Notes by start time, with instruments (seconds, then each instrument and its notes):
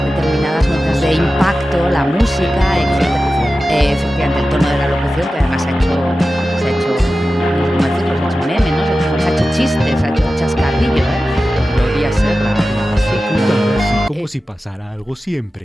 Already playing: picked electric bass C#2, overdriven electric guitar C#3 F3 G#3 C#4 F4, tonewheel organ C#4 G#4 F5 G#5, electric slide guitar C#5
0.23 electric slide guitar A#4
0.60 picked electric bass C#2, electric slide guitar C5, kick, open hi-hat
1.02 overdriven electric guitar C#3 F3 G#3 C#4 F4, electric slide guitar C#5
1.41 overdriven electric guitar C#3 F3 G#3 C#4 F4, snare, open hi-hat
2.20 picked electric bass C#2, overdriven electric guitar C#3 F3 G#3 C#4, electric slide guitar C#5, tonewheel organ A#5, kick, open hi-hat
2.24 overdriven electric guitar F4
2.61 electric slide guitar F5, kick
3.00 electric slide guitar G5, snare, open hi-hat
3.47 electric slide guitar F5
3.61 electric slide guitar F5
3.81 picked electric bass C#2, electric slide guitar C#5, kick, open hi-hat
4.20 overdriven electric guitar C#3 F3 G#3 C#4 F4
4.60 overdriven electric guitar C#3 F3 G#3 C#4 F4, snare, open hi-hat
5.21 snare
5.40 picked electric bass F2, overdriven electric guitar F2 C3 F3 G#3 C4 F4, tonewheel organ C5 F5 G#5, kick, open hi-hat
5.80 electric slide guitar A#4, kick
6.20 electric slide guitar C5, snare, open hi-hat
6.61 electric slide guitar G#4
6.99 picked electric bass F2, electric slide guitar G#4, kick, open hi-hat
7.39 overdriven electric guitar F2 C3 F3 G#3 C4 F4
7.79 overdriven electric guitar F2 C3 F3 G#3 C4 F4, snare, open hi-hat
8.41 snare
8.56 picked electric bass D#2, overdriven electric guitar D#3 A#3, tonewheel organ G4 A#4 D#5 G5, electric slide guitar A#4, kick
8.60 overdriven electric guitar D#4 G4, snare
9.00 snare
9.18 electric slide guitar A#4, snare
9.38 electric slide guitar D#5, high tom
9.80 electric slide guitar C5, high tom
9.99 mid tom
10.17 picked electric bass D#2, electric slide guitar A#4, kick, mid tom
10.56 picked electric bass C#2, overdriven electric guitar D#4 G4, electric slide guitar A#4, mid tom
10.60 overdriven electric guitar D#3 A#3
10.79 mid tom
10.96 picked electric bass C2, overdriven electric guitar D#3 A#3, electric slide guitar G4, mid tom
11.00 overdriven electric guitar D#4 G4
11.36 picked electric bass A#1, electric slide guitar G#4, floor tom
11.56 electric slide guitar A#4, floor tom
11.76 picked electric bass G#1, overdriven electric guitar G#2, tonewheel organ G#3 D#4 G#4 C6, kick, crash
12.16 overdriven electric guitar G#3, electric slide guitar C5, kick
12.56 overdriven electric guitar D#4, electric slide guitar C#5, snare, open hi-hat
12.97 overdriven electric guitar G#4, electric slide guitar C5, kick
13.35 picked electric bass G#2, overdriven electric guitar D#4, electric slide guitar A#4, open hi-hat
13.75 picked electric bass G#1, overdriven electric guitar G#3
13.80 electric slide guitar F5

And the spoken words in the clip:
determinadas La notas de impacto, la música, el tono de la locución. Eh, efectivamente, el tono de la locución, que además se ha hecho, se ha hecho no sé cómo decirlo, se ha hecho meme, ¿no? Se ha hecho, se ha hecho chistes, se ha hecho chascarrillo, ¿eh? Gloria Serra habla así como... Locutar así como eh, si pasara algo siempre.